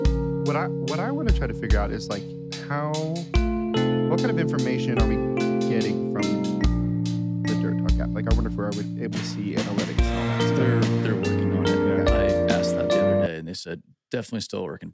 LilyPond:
<<
  \new Staff \with { instrumentName = "Tine electric piano" } { \time 4/4 \key bes \mixolydian \tempo 4 = 73 bes'4. r2 r8 | <a f'>8 <c' a'>4. <c' g'>8 <a f'>4 <g ees'>8 | d'4 <f d'>2~ <f d'>8 r8 | <bes f'>8 bes'4 <c' aes'>8 <d' bes'>8 <f' d''>4 <f' d''>8 | }
  \new Staff \with { instrumentName = "Tine electric piano" } { \clef bass \time 4/4 \key bes \mixolydian <des f des'>4. r2 r8 | r8 <c a ees'>2.~ <c a ees'>8 | <bes, f d'>4. r2 r8 | r8 <f bes d'>4. r2 | }
  \new Staff \with { instrumentName = "Cello section" } { \clef bass \time 4/4 \key bes \mixolydian r1 | r1 | r1 | bes,8. bes,8. g,4 f,4 g,8 | }
  \new DrumStaff \with { instrumentName = "Drums" } \drummode { \time 4/4 <hh bd>8 hh8 hh8 <hh bd>8 <hh bd>8 hh8 hh8 hh16 hh16 | <hh bd>8 hh8 hh8 hh8 <hh bd>8 hh16 hh16 hh8 hh16 hh16 | <hh bd>8 hh8 hh8 <hh bd>8 <hh bd>8 hh8 sn8 sn16 sn16 | <cymc bd>8 hh8 <hh sn>8 hh8 hh8 <hh bd>16 hh16 <hh sn>8 hh8 | }
>>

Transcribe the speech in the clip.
What I what I want to try to figure out is like how, what kind of information are we getting from the Dirt Talk app? Like, I wonder if we're able to see analytics and all that stuff. They're they're working on it. Yeah. I asked that the other day, and they said definitely still a work in Like